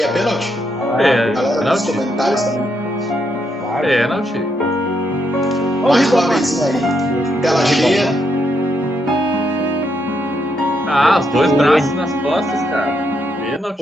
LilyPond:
<<
  \new Staff \with { instrumentName = "Cello" } { \time 3/4 \key bes \minor \tempo 4 = 80 aes2.~ | aes2. | bes2.~ | bes2. |
ees'4 des'4 des'4 | ees'8 des'2~ des'8 | }
  \new Staff \with { instrumentName = "Upright piano" } { \time 3/4 \key bes \minor bes'4 des''2 | ees''4 f''4. r8 | bes'4 des''2 | f''4 ges''4. r8 |
aes''2 bes''4 | aes''4. ges''8 f''4 | }
  \new Staff \with { instrumentName = "Upright piano" } { \clef bass \time 3/4 \key bes \minor \tuplet 3/2 { bes,8 aes8 f8 des'8 aes8 f8 des'8 aes8 f8 } | \tuplet 3/2 { bes,8 aes8 f8 des'8 aes8 f8 des'8 aes8 f8 } | \tuplet 3/2 { ges,8 ges8 des8 des'8 ges8 des8 des'8 ges8 des8 } | \tuplet 3/2 { ges,8 ges8 des8 des'8 ges8 des8 des'8 ges8 des8 } |
\tuplet 3/2 { f,8 aes8 f8 des'8 aes8 f8 des'8 aes8 f8 } | \tuplet 3/2 { f,8 aes8 f8 des'8 aes8 f8 des'8 aes8 f8 } | }
>>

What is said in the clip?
é pênalti? Ah, É. Galera nos Pênalti. comentários também. claro. Pênalti. Ó, o Mais uma vezinha aí, em tela cheia. Ah, os dois O- braços nas costas, cara. Pênalti.